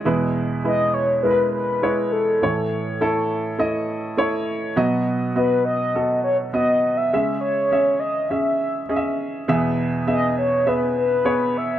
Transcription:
X:1
M:4/4
L:1/16
Q:1/4=102
K:E
V:1 name="Soft synth lead"
z4 d2 c2 B2 B4 A2- | A4 z12 | z4 B2 d4 c2 d3 e- | e2 c4 d2 e6 z2 |
z4 d2 c2 B2 B4 e2 |]
V:2 name="Upright piano"
[G,EB]4 [G,EB]4 [G,E^AB]4 [G,Ec]4 | [A,Ec]4 [A,EA]4 [A,Ed]4 [A,Ec]4 | [B,Fd]4 [B,Fd]4 [B,FA]4 [B,Fd]4 | [CGe]4 [CGe]4 [CGe]4 [CGde]4 |
[B,Ge]4 [B,Ge]4 [B,Ge]4 [B,Gc]4 |]
V:3 name="Upright piano" clef=bass
[E,,B,,]16 | [A,,E,]16 | [B,,F,]16 | [C,G,]16 |
[E,,B,,]16 |]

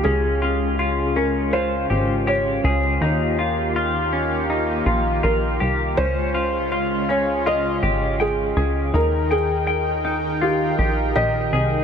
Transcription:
X:1
M:4/4
L:1/16
Q:1/4=81
K:Dblyd
V:1 name="Felt piano"
A4 z2 B2 c4 d3 z | z12 B4 | c4 z2 d2 e4 A4 | B2 A6 G4 e4 |]
V:2 name="Clean electric guitar"
D2 F2 F2 D2 F2 G2 G2 A2 | E2 F2 F2 D2 E2 F2 F2 G2 | D2 F2 F2 D2 F2 G2 g2 A2 | E2 g2 g2 E2 F2 G2 G2 A2 |]
V:3 name="Analog synth pad"
[D,A,DF]16 | [E,B,G]16 | [D,A,DF]16 | [E,EBg]16 |]
V:4 name="Analog synth bass" clef=bass
D,,8- D,,2 A,,,4 D,,2 | E,,8- E,,2 B,,,2 B,,,2 C,,2 | D,,8- D,,2 A,,,4 D,,2 | E,,8- E,,2 B,,,2 B,,,2 C,,2 |]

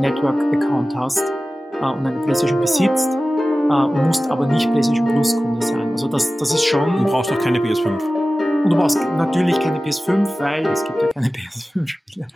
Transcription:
X:1
M:4/4
L:1/16
Q:"Swing" 1/4=108
K:Bb
V:1 name="Ukulele"
[EFGB]2 [EFB]2 [FGB]4 [EFGB]4 [EFGB]2 [EFB]2 | [EFAc]2 [EFc]2 [EFAc]4 [FAc]4 [EFAc]2 [EFc]2 | [DFAB]4 [DFAB]4 [DFAB]4 [DFAB]2 [DFA]2 | [K:Eb] [EGBd]2 [EGd]2 [EGBd]4 [EGBd]2 [EGd]2 [EGBd]2 [EGd]2 |
[EFGB]2 [EFB]2 [EFGB]4 [EFGB]2 [EFB]2 [EFGB]2 [EFB]2 |]
V:2 name="Duduk"
D8 z6 E2 | F2 C4 E2 D3 C3 B,2- | B,12 z2 B2 | [K:Eb] G4 F4 E4 D4 |
C6 z8 B2 |]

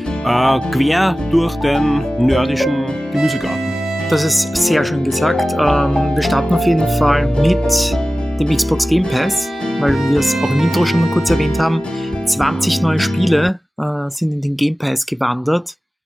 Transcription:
X:1
M:4/4
L:1/16
Q:1/4=107
K:Cmix
V:1 name="Upright piano"
z2 a [_g=g]8 a g2 d2 | c2 c8 z6 | z6 [_e_g=g]2 [eg]2 [eg]2 [Af]2 [Af]2 | [df]2 [Bd]2 [Bd]2 [Bd]2 e4 z4 |
z16 | z16 |]
V:2 name="Fiddle"
z16 | z6 e2 e8 | z16 | z16 |
G6 B2 c3 B4- B- | B3 z12 z |]
V:3 name="Felt piano"
D4 E4 D4 E4 | C4 D4 C4 E4 | F4 G4 F4 G4 | D4 E4 D4 E4 |
G4 E4 C4 E4 | G4 E4 C4 E4 |]
V:4 name="Steel-string acoustic guitar"
[D,F,A,DE]2 [A,DE]2 [D,F,A,DE]2 [A,DE]2 [F,A,DE]2 [A,DE]2 [D,F,A,DE]2 [A,DE]2 | [E,G,CE]2 [G,CE]2 [E,G,CE]2 [G,CE]2 [E,G,CE]2 [G,CE]2 [E,G,CE]2 [G,CE]2 | [F,,C,F,A,CF]2 [F,A,CF]2 [F,,C,F,A,CF]2 [F,A,CF]2 [F,A,CF]2 [F,A,CF]2 [F,,C,F,A,CF]2 [F,A,CF]2 | [B,,D,B,DF]2 [B,DF]2 [B,,D,B,DF]2 [B,DF]2 [G,B,EG]2 [B,EG]2 [C,G,B,EG]2 [B,EG]2 |
[C,G,B,EG]2 [B,EG]2 [C,G,B,EG]2 [B,EG]2 [G,B,EG]2 [B,EG]2 [C,G,B,EG]2 [B,EG]2 | [C,G,B,EG]2 [B,EG]2 [C,G,B,EG]2 [B,EG]2 [G,B,EG]2 [B,EG]2 [C,G,B,EG]2 [B,EG]2 |]
V:5 name="Upright bass" clef=bass
D,,8 A,,,8 | E,,8 G,,8 | F,,8 C,,8 | B,,,8 C,,8 |
C,,2 z4 G,,2 G,,8 | C,,2 z4 G,,2 G,,8 |]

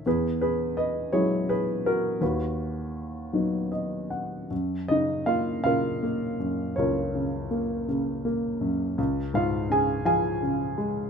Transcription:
X:1
M:6/8
L:1/8
Q:3/8=54
K:B
V:1 name="Grand piano"
[GB] [GB] [Bd] [Gc] [GB] [FA] | [FB]4 d f | [K:F#] z [Dd] [Ee] [EAe]3 | [CEAc]3 z3 |
z [Ee] [Gg] [Geg]3 |]
V:2 name="Grand piano" clef=bass
E,,3 [F,G,E]3 | D,,3 [F,B,D]3 | [K:F#] F,, C, A, C, A, F,, | C,, C, A, C, A, F,, |
C,, G,, C, E, C, G, |]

